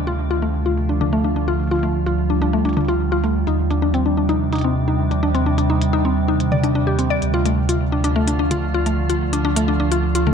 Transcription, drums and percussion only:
0.19 closed hi-hat medium
0.54 closed hi-hat soft
0.78 closed hi-hat medium
1.01 closed hi-hat medium
1.01 high tom medium
1.36 closed hi-hat soft
1.60 closed hi-hat soft
1.63 closed hi-hat soft
1.67 closed hi-hat soft
1.71 closed hi-hat soft
1.75 closed hi-hat soft
1.79 closed hi-hat soft
1.83 closed hi-hat medium
2.06 closed hi-hat medium
2.42 closed hi-hat soft
2.65 closed hi-hat medium
2.69 closed hi-hat medium
2.73 closed hi-hat soft
2.77 closed hi-hat soft
2.77 high tom medium
2.81 closed hi-hat soft
2.85 closed hi-hat soft
2.88 closed hi-hat medium
3.24 closed hi-hat soft
3.47 closed hi-hat soft
3.71 closed hi-hat medium
3.94 closed hi-hat medium
4.29 closed hi-hat soft
4.53 closed hi-hat medium
4.55 closed hi-hat medium
4.58 closed hi-hat soft
4.61 closed hi-hat soft
5.11 closed hi-hat soft
5.35 closed hi-hat soft
5.58 closed hi-hat medium
5.82 closed hi-hat medium
6.40 closed hi-hat medium
6.52 high tom medium
6.64 closed hi-hat medium
6.99 closed hi-hat soft
7.22 closed hi-hat soft
7.46 closed hi-hat medium
7.69 closed hi-hat medium
8.04 closed hi-hat soft
8.28 closed hi-hat medium
8.51 closed hi-hat medium
8.51 high tom medium
8.86 closed hi-hat soft
9.10 closed hi-hat soft
9.33 closed hi-hat medium
9.56 closed hi-hat medium
9.92 closed hi-hat soft
10.15 closed hi-hat medium
10.27 high tom medium

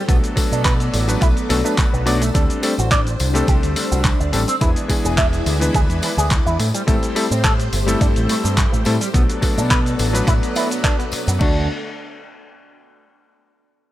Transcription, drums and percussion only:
0.09 kick loud
0.09 closed hi-hat medium
0.09 tambourine soft
0.09 shaker medium
0.24 closed hi-hat medium
0.24 shaker soft
0.37 kick medium
0.37 open hi-hat loud
0.37 tambourine loud
0.51 tambourine soft
0.51 shaker medium
0.65 kick loud
0.65 clap loud
0.65 closed hi-hat medium
0.65 tambourine soft
0.65 shaker medium
0.80 closed hi-hat soft
0.80 shaker soft
0.94 open hi-hat medium
0.94 tambourine loud
1.08 closed hi-hat soft
1.08 tambourine soft
1.08 shaker medium
1.22 kick loud
1.22 clap soft
1.22 closed hi-hat medium
1.22 tambourine soft
1.22 shaker medium
1.37 closed hi-hat soft
1.37 shaker soft
1.50 open hi-hat loud
1.50 tambourine medium
1.66 tambourine medium
1.66 shaker medium
1.78 kick loud
1.78 clap loud
1.78 closed hi-hat medium
1.78 tambourine soft
1.78 shaker medium
1.94 shaker soft
2.07 open hi-hat medium
2.07 tambourine loud
2.22 closed hi-hat soft
2.22 tambourine medium
2.22 shaker medium
2.34 kick loud
2.34 closed hi-hat medium
2.34 tambourine soft
2.34 shaker medium
2.50 closed hi-hat medium
2.50 shaker soft
2.63 open hi-hat loud
2.63 tambourine loud
2.78 tambourine medium
2.78 shaker medium
2.91 kick loud
2.91 clap loud
2.91 closed hi-hat medium
2.91 tambourine soft
2.91 shaker medium
3.07 closed hi-hat soft
3.07 shaker soft
3.20 open hi-hat medium
3.20 tambourine loud
3.35 closed hi-hat soft
3.35 tambourine soft
3.35 shaker medium
3.47 kick loud
3.47 closed hi-hat medium
3.47 tambourine soft
3.47 shaker medium
3.63 closed hi-hat soft
3.63 shaker soft
3.76 open hi-hat loud
3.76 tambourine medium
3.92 tambourine medium
3.92 shaker medium
4.05 kick loud
4.05 clap loud
4.05 closed hi-hat medium
4.05 tambourine soft
4.05 shaker medium
4.21 shaker soft
4.33 open hi-hat medium
4.33 tambourine loud
4.48 closed hi-hat medium
4.48 tambourine medium
4.48 shaker medium
4.61 kick loud
4.61 closed hi-hat medium
4.61 tambourine soft
4.61 shaker medium
4.76 closed hi-hat medium
4.76 shaker soft
4.89 kick medium
4.89 open hi-hat loud
4.89 tambourine medium
5.04 tambourine soft
5.04 shaker medium
5.18 kick loud
5.18 clap loud
5.18 closed hi-hat medium
5.18 tambourine soft
5.18 shaker medium
5.33 closed hi-hat soft
5.33 shaker soft
5.46 open hi-hat medium
5.46 tambourine medium
5.61 closed hi-hat soft
5.61 tambourine medium
5.61 shaker medium
5.75 kick loud
5.75 closed hi-hat medium
5.75 tambourine soft
5.75 shaker medium
5.90 closed hi-hat soft
5.90 shaker soft
6.02 open hi-hat loud
6.02 tambourine medium
6.18 tambourine medium
6.18 shaker medium
6.31 kick loud
6.31 clap loud
6.31 closed hi-hat medium
6.31 tambourine soft
6.31 shaker medium
6.47 shaker soft
6.60 open hi-hat medium
6.60 tambourine medium
6.74 closed hi-hat medium
6.74 tambourine medium
6.74 shaker medium
6.88 kick loud
6.88 closed hi-hat medium
6.88 tambourine soft
6.88 shaker medium
7.03 closed hi-hat medium
7.03 shaker soft
7.16 open hi-hat loud
7.16 tambourine medium
7.32 tambourine medium
7.32 shaker medium
7.44 kick loud
7.44 clap loud
7.44 closed hi-hat medium
7.44 tambourine soft
7.44 shaker medium
7.60 closed hi-hat soft
7.60 shaker soft
7.73 open hi-hat medium
7.73 tambourine medium
7.88 closed hi-hat soft
7.88 tambourine medium
7.88 shaker medium
8.01 kick loud
8.01 closed hi-hat medium
8.01 tambourine soft
8.01 shaker medium
8.16 closed hi-hat soft
8.16 shaker soft
8.29 open hi-hat loud
8.29 tambourine medium
8.44 tambourine soft
8.44 shaker medium
8.57 kick loud
8.57 clap loud
8.57 closed hi-hat medium
8.57 tambourine soft
8.57 shaker medium
8.74 shaker soft
8.85 open hi-hat medium
8.85 tambourine medium
9.01 closed hi-hat medium
9.01 tambourine soft
9.01 shaker medium
9.14 kick loud
9.14 closed hi-hat medium
9.14 tambourine soft
9.14 shaker medium
9.29 closed hi-hat medium
9.29 shaker soft
9.42 kick medium
9.42 open hi-hat loud
9.42 tambourine medium
9.57 tambourine medium
9.57 shaker medium
9.71 kick loud
9.71 clap loud
9.71 closed hi-hat medium
9.71 shaker medium
9.86 closed hi-hat soft
9.86 shaker soft
9.99 open hi-hat medium
9.99 tambourine medium
10.14 closed hi-hat soft
10.14 tambourine soft
10.14 shaker medium
10.28 kick loud
10.28 clap soft
10.28 closed hi-hat medium
10.28 tambourine soft
10.28 shaker medium
10.43 closed hi-hat soft
10.43 shaker soft
10.56 open hi-hat loud
10.56 tambourine medium
10.71 closed hi-hat soft
10.71 tambourine soft
10.71 shaker medium
10.84 kick loud
10.84 clap loud
10.84 closed hi-hat medium
10.84 tambourine soft
10.84 shaker medium
11.00 closed hi-hat soft
11.00 shaker soft
11.12 open hi-hat medium
11.12 tambourine loud
11.27 closed hi-hat medium
11.27 tambourine medium
11.27 shaker medium
11.41 kick loud
11.41 crash medium

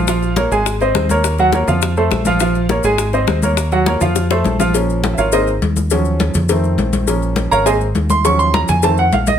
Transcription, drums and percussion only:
0.07 high bongo medium
0.07 high conga soft
0.07 maracas loud
0.22 high bongo soft
0.22 high conga soft
0.22 maracas soft
0.36 high bongo medium
0.36 high conga loud
0.36 maracas soft
0.51 high bongo soft
0.51 high conga soft
0.51 maracas medium
0.66 high bongo medium
0.66 high conga soft
0.66 maracas medium
0.80 high bongo soft
0.80 high conga soft
0.80 maracas soft
0.95 high bongo medium
0.95 low bongo medium
0.95 high conga medium
0.95 maracas soft
1.09 high conga medium
1.09 maracas medium
1.24 high bongo medium
1.24 maracas medium
1.38 high bongo soft
1.38 high conga soft
1.38 maracas soft
1.52 high bongo medium
1.52 high conga medium
1.52 maracas soft
1.68 high bongo soft
1.68 high conga soft
1.68 low conga medium
1.68 maracas medium
1.82 high bongo medium
1.82 high conga soft
1.82 maracas medium
1.96 high conga soft
1.96 maracas soft
2.11 high bongo medium
2.11 low bongo medium
2.11 high conga medium
2.11 maracas soft
2.25 high bongo soft
2.25 high conga medium
2.25 maracas medium
2.40 high bongo medium
2.40 maracas medium
2.55 high bongo soft
2.55 high conga soft
2.55 maracas soft
2.69 high bongo medium
2.69 high conga medium
2.69 maracas soft
2.83 high bongo soft
2.83 high conga soft
2.83 maracas medium
2.98 high bongo medium
2.98 high conga soft
2.98 maracas medium
3.13 high bongo soft
3.13 high conga soft
3.13 maracas soft
3.27 high bongo medium
3.27 low bongo medium
3.27 high conga medium
3.27 maracas soft
3.42 high conga medium
3.42 maracas medium
3.57 high bongo medium
3.57 high conga soft
3.57 maracas medium
3.71 high bongo soft
3.71 high conga soft
3.71 maracas soft
3.86 high bongo medium
3.86 high conga loud
3.86 maracas soft
4.01 high bongo soft
4.01 high conga soft
4.01 low conga medium
4.01 maracas medium
4.16 high bongo medium
4.16 high conga soft
4.16 maracas medium
4.30 high bongo medium
4.30 high conga soft
4.30 maracas soft
4.44 low bongo medium
4.44 high conga medium
4.44 maracas soft
4.59 low bongo medium
4.59 high conga medium
4.59 maracas medium
4.74 cowbell loud
4.74 high conga soft
4.74 maracas medium
4.89 high conga soft
4.89 maracas soft
5.04 cowbell medium
5.04 high conga loud
5.04 maracas soft
5.18 high conga soft
5.18 maracas medium
5.32 cowbell loud
5.32 high conga soft
5.32 maracas medium
5.47 high conga soft
5.47 maracas soft
5.62 cowbell medium
5.62 high conga medium
5.62 maracas soft
5.76 high conga medium
5.76 maracas medium
5.90 cowbell loud
5.90 high conga soft
5.90 maracas medium
6.05 high conga soft
6.05 maracas soft
6.20 cowbell medium
6.20 high conga medium
6.20 maracas soft
6.34 cowbell medium
6.34 high conga soft
6.34 low conga medium
6.34 maracas medium
6.49 cowbell loud
6.49 high conga soft
6.49 maracas medium
6.64 high conga soft
6.64 maracas soft
6.78 cowbell medium
6.78 high conga medium
6.78 maracas soft
6.93 cowbell medium
6.93 high conga medium
6.93 maracas medium
7.07 cowbell loud
7.07 high conga soft
7.07 maracas medium
7.22 high conga soft
7.22 maracas soft
7.36 cowbell medium
7.36 high conga medium
7.36 maracas soft
7.51 high conga soft
7.51 maracas medium
7.66 cowbell loud
7.66 high conga soft
7.66 maracas medium
7.81 high conga soft
7.81 maracas soft
7.95 cowbell medium
7.95 high conga medium
7.95 maracas soft
8.10 high conga medium
8.10 maracas medium
8.24 cowbell loud
8.24 high conga soft
8.24 maracas medium
8.39 high conga soft
8.39 maracas soft
8.54 cowbell medium
8.54 high conga loud
8.54 maracas soft
8.68 cowbell medium
8.68 high conga soft
8.68 low conga medium
8.68 maracas medium
8.83 cowbell loud
8.83 high conga soft
8.83 maracas medium
8.97 high conga soft
8.97 maracas soft
9.12 cowbell medium
9.12 high conga medium
9.12 maracas soft
9.27 cowbell medium
9.27 high conga medium
9.27 maracas medium

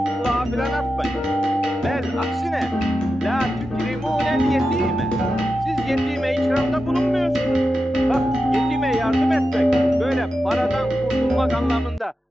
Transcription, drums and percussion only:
0.05 high bongo soft
0.05 high conga soft
0.05 high timbale medium
0.25 high bongo medium
0.25 low bongo medium
0.25 high conga medium
0.25 high timbale medium
0.25 low timbale medium
0.25 claves medium
0.45 high bongo soft
0.45 high conga medium
0.65 high bongo medium
0.65 high conga soft
0.65 high timbale medium
0.85 high bongo soft
0.85 high conga soft
1.04 high bongo medium
1.04 high conga loud
1.04 high timbale medium
1.04 low timbale medium
1.04 claves medium
1.24 high bongo soft
1.24 high conga soft
1.24 high timbale medium
1.43 high bongo medium
1.43 high conga soft
1.43 high timbale medium
1.63 high conga soft
1.63 high timbale medium
1.63 claves medium
1.83 high bongo medium
1.83 low bongo medium
1.83 high conga medium
1.83 low timbale medium
2.02 high bongo soft
2.02 high conga medium
2.02 high timbale medium
2.22 high bongo medium
2.22 high conga soft
2.22 high timbale medium
2.22 claves medium
2.42 high conga soft
2.61 high bongo medium
2.61 high conga medium
2.61 high timbale medium
2.61 low timbale medium
2.81 high bongo soft
2.81 high conga soft
2.81 low conga medium
2.81 high timbale medium
2.81 claves medium
3.01 high bongo medium
3.01 high conga soft
3.01 low conga medium
3.21 high bongo soft
3.21 high conga soft
3.21 high timbale medium
3.40 high bongo medium
3.40 low bongo medium
3.40 high conga medium
3.40 high timbale loud
3.40 low timbale medium
3.40 claves medium
3.60 high bongo soft
3.60 high conga medium
3.80 high bongo loud
3.80 high timbale medium
3.93 high bongo loud
4.00 high conga soft
4.06 high bongo loud
4.19 high bongo loud
4.19 high conga loud
4.19 high timbale medium
4.19 low timbale medium
4.19 claves medium
4.39 high conga medium
4.39 high timbale medium
4.46 low bongo medium
4.59 high conga loud
4.59 high timbale medium
4.72 low bongo medium
4.79 low conga medium
4.79 high timbale medium
4.79 claves medium
4.85 low bongo medium
4.98 low bongo medium
4.98 low conga medium
5.12 low bongo loud
5.18 low conga loud
5.18 low timbale medium
5.25 low bongo medium
5.38 high bongo medium
5.38 high conga soft
5.38 high timbale medium
5.38 claves medium
5.58 high conga soft
5.78 high bongo medium
5.78 high conga medium
5.78 high timbale medium
5.78 low timbale medium
5.97 high conga soft
5.97 high timbale medium
5.97 claves medium
6.17 high bongo medium
6.17 high conga soft
6.37 high bongo soft
6.37 high conga soft
6.37 high timbale medium
6.56 high bongo medium
6.56 low bongo medium
6.56 high conga medium
6.56 high timbale medium
6.56 low timbale medium
6.56 claves medium
6.76 high bongo soft
6.76 high conga medium
6.96 high bongo medium
6.96 high conga soft
6.96 high timbale medium
7.15 high bongo soft
7.15 high conga soft
7.35 high bongo medium
7.35 high conga medium
7.35 high timbale medium
7.35 low timbale medium
7.35 claves medium
7.54 high bongo soft
7.54 high conga soft
7.54 high timbale medium
7.74 high bongo medium
7.74 high conga soft
7.74 high timbale medium
7.95 high conga soft
7.95 high timbale medium
7.95 claves medium
8.14 high bongo medium
8.14 low bongo medium
8.14 high conga medium
8.14 low timbale medium
8.34 high bongo soft
8.34 high conga medium
8.34 high timbale medium
8.54 high bongo medium
8.54 high conga soft
8.54 high timbale medium
8.54 claves medium
8.74 high conga soft
8.93 high bongo medium
8.93 high conga medium
8.93 high timbale medium
8.93 low timbale medium
9.13 high bongo soft
9.13 high conga soft
9.13 high timbale medium
9.13 claves medium
9.33 high bongo medium
9.33 high conga soft
9.53 high bongo soft
9.53 high conga soft
9.53 high timbale medium
9.73 high bongo medium
9.73 low bongo medium
9.73 high conga medium
9.73 high timbale loud
9.73 low timbale medium
9.73 claves medium
9.92 high bongo soft
9.92 high conga medium
10.12 high bongo medium
10.12 high conga soft
10.12 high timbale medium
10.32 high bongo soft
10.32 high conga soft
10.51 high bongo medium
10.51 high conga medium
10.51 high timbale medium
10.51 low timbale medium
10.51 claves medium
10.70 high bongo soft
10.70 high conga soft
10.70 high timbale medium
10.90 high bongo medium
10.90 high conga soft
10.90 high timbale medium
11.10 low bongo medium
11.10 high conga soft
11.10 high timbale medium
11.10 claves medium
11.30 high conga medium
11.30 low timbale medium
11.50 low bongo medium
11.50 high conga medium
11.50 high timbale medium
11.69 high bongo medium
11.69 high conga soft
11.69 high timbale medium
11.69 claves medium
11.89 high conga soft

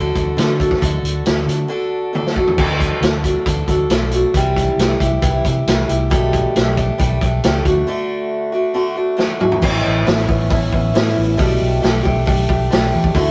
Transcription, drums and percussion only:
0.15 kick medium
0.15 closed hi-hat medium
0.38 snare loud
0.38 closed hi-hat medium
0.60 kick medium
0.60 closed hi-hat medium
0.71 kick medium
0.71 snare soft
0.82 kick medium
0.82 closed hi-hat medium
1.05 closed hi-hat medium
1.26 snare loud
1.26 closed hi-hat medium
1.49 closed hi-hat medium
2.15 high tom soft
2.27 snare medium
2.36 kick medium
2.47 floor tom medium
2.58 kick loud
2.58 crash loud
2.80 kick medium
2.80 closed hi-hat medium
3.02 snare loud
3.02 closed hi-hat medium
3.24 kick medium
3.24 closed hi-hat medium
3.46 kick loud
3.46 closed hi-hat medium
3.68 kick medium
3.68 closed hi-hat medium
3.90 snare loud
3.90 closed hi-hat medium
4.11 closed hi-hat medium
4.34 kick loud
4.34 closed hi-hat medium
4.57 kick medium
4.57 closed hi-hat medium
4.79 snare loud
4.79 closed hi-hat medium
5.00 kick medium
5.00 closed hi-hat medium
5.22 kick loud
5.22 closed hi-hat medium
5.45 kick medium
5.45 closed hi-hat medium
5.67 snare loud
5.67 closed hi-hat medium
5.89 closed hi-hat medium
6.11 kick loud
6.11 closed hi-hat medium
6.33 kick medium
6.33 closed hi-hat medium
6.56 snare loud
6.56 closed hi-hat medium
6.77 kick medium
6.77 closed hi-hat medium
7.00 kick loud
7.00 closed hi-hat medium
7.21 kick medium
7.21 closed hi-hat medium
7.43 snare loud
7.43 closed hi-hat medium
7.65 kick medium
7.65 closed hi-hat medium
9.19 snare medium
9.41 mid tom medium
9.52 floor tom medium
9.62 kick loud
9.62 crash loud
10.07 snare loud
10.07 open hi-hat medium
10.29 kick medium
10.50 kick loud
10.50 open hi-hat medium
10.73 kick medium
10.95 snare loud
10.95 open hi-hat medium
11.39 kick loud
11.39 open hi-hat medium
11.83 snare loud
11.83 open hi-hat medium
12.06 kick medium
12.27 kick loud
12.27 open hi-hat medium
12.49 kick medium
12.72 snare loud
12.72 open hi-hat medium
13.04 kick medium
13.15 kick loud
13.15 open hi-hat medium

